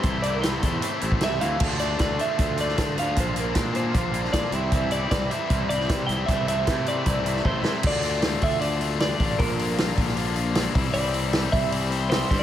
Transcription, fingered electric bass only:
\new Staff \with { instrumentName = "Fingered electric bass" } { \clef bass \time 4/4 \key d \minor \tempo 4 = 154 c,4. e,8 r8 a,,8 c,8 d,8 | d,4 d,8 r8 d,4 d8 d,8 | bes,,4 bes,4 bes,,4 bes,,16 r16 c,8~ | c,4 c,8 r8 c,4 c8 c,8 |
c,4 c4 c,4 a,,8 r8 | d,4. d,2 a,,8 | bes,,4. bes,,2 c,8 | c,4. c,2 g,8 | }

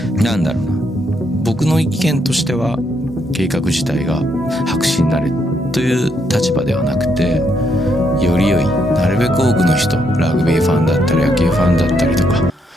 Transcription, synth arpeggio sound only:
\new Staff \with { instrumentName = "Synth arpeggio sound" } { \clef bass \time 4/4 \key gis \minor \tempo 4 = 115 b,16 gis,16 gis,16 fis16 gis,16 gis,16 b,16 gis,16 gis,16 fis16 gis,16 gis,16 b,16 gis,16 gis,16 fis16 | cis16 cis16 e16 cis16 cis16 b16 cis16 cis16 e16 cis16 cis16 b16 cis16 cis16 e16 cis16 | cis16 b16 cis16 cis16 e16 cis16 cis16 b16 cis16 cis16 e16 cis16 cis16 b16 cis16 cis16 | gis,16 fis16 dis16 gis,16 b,16 gis,16 gis,16 fis16 dis16 gis,16 b,16 gis,16 gis,16 fis16 dis16 gis,16 |
b,16 gis,16 gis,16 fis16 dis16 gis,16 b,16 gis,16 gis,16 fis16 dis16 gis,16 b,16 gis,16 gis,16 fis16 | cis16 fis,16 a,16 fis,16 fis,16 e16 cis16 fis,16 a,16 fis,16 fis,16 e16 cis16 fis,16 a,16 fis,16 | }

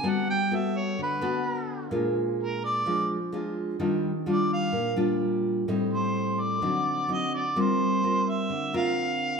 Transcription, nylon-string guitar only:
\new Staff \with { instrumentName = "Nylon-string guitar" } { \time 4/4 \key g \lydian \tempo 4 = 128 << { <b fis' a'>8 r8 <b fis' a'>4. <b fis' a'>4. | <aes d' f'>2 <aes d' f'>8 r8 <aes d' f'>4 | <g d' f'>8 r8 <g d' f'>4 r8 <g d' f'>4. | <g c' ees'>2 <fis c' ees'>4 <fis c' ees'>8 r8 |
<c' f' bes'>4 <c' f' bes'>4. <c' f' bes'>4. | } \\ { g2 d2 | bes,2 f2 | ees2 bes,2 | a,2 d2 |
g2 d2 | } >> }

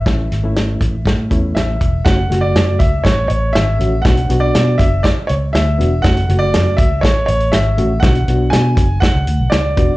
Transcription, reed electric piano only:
\new Staff \with { instrumentName = "Reed electric piano" } { \time 4/4 \key fis \minor \tempo 4 = 120 <a cis' e'>8 r16 <a cis' e'>4 r8. <a cis' e'>4 r8 | <a cis' fis'>16 r16 <cis a fis'>4~ <cis a fis'>16 r4. r16 <a cis' fis'>16 r16 | <b d' fis'>16 r16 <b d' fis'>4~ <b d' fis'>16 r4. r16 <b d' fis'>16 r16 | <a cis' fis'>16 r16 <cis a fis'>4~ <cis a fis'>16 r4. r16 <a cis' fis'>16 r16 |
<b d' fis'>16 r16 <b d' fis'>4~ <b d' fis'>16 r4. r16 <b d' fis'>16 r16 | }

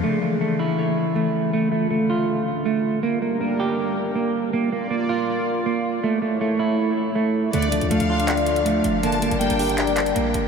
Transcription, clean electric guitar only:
\new Staff \with { instrumentName = "Clean electric guitar" } { \time 4/4 \key d \minor \tempo 4 = 160 a8 a8 a8 e'4. a4 | a8 a8 a8 f'4. a4 | bes8 bes8 bes8 g'4. bes4 | bes8 bes8 bes8 f'4. bes4 |
a8 a8 a8 e'4. a4 | a8 a8 a8 f'4. a4 | bes8 bes8 bes8 g'4. bes4 | }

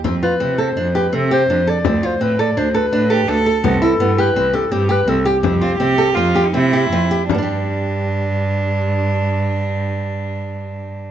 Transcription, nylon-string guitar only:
\new Staff \with { instrumentName = "Nylon-string guitar" } { \time 5/4 \key g \mixolydian \tempo 4 = 166 c'8 f'8 c'8 a'8 d'8 g'8 c'8 g'8 d'8 a'8 | c'8 f'8 c'8 a'8 d'8 a'8 d'8 a'8 d'8 a'8 | b8 e'8 b8 g'8 c'8 g'8 c'8 g'8 c'8 g'8 | c'8 f'8 c'8 a'8 c'8 g'8 c'8 g'8 c'8 g'8 |
<g b d' g'>1~ <g b d' g'>4~ | <g b d' g'>1~ <g b d' g'>4 | }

